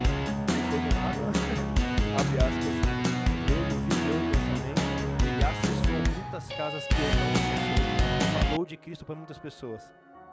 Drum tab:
CC |--------|--------|--------|----x---|
RD |--------|--------|--------|--------|
HH |xxxxxxxx|xxxxxxxx|xxxxxxxx|xxxx----|
SD |--o---o-|--o---o-|--o---o-|--o-----|
BD |o---o---|oo-o-o-o|o---o---|oo-oo---|

CC |x-------|
RD |-xxxxxxx|
HH |--------|
SD |--o---o-|
BD |oo--oo-o|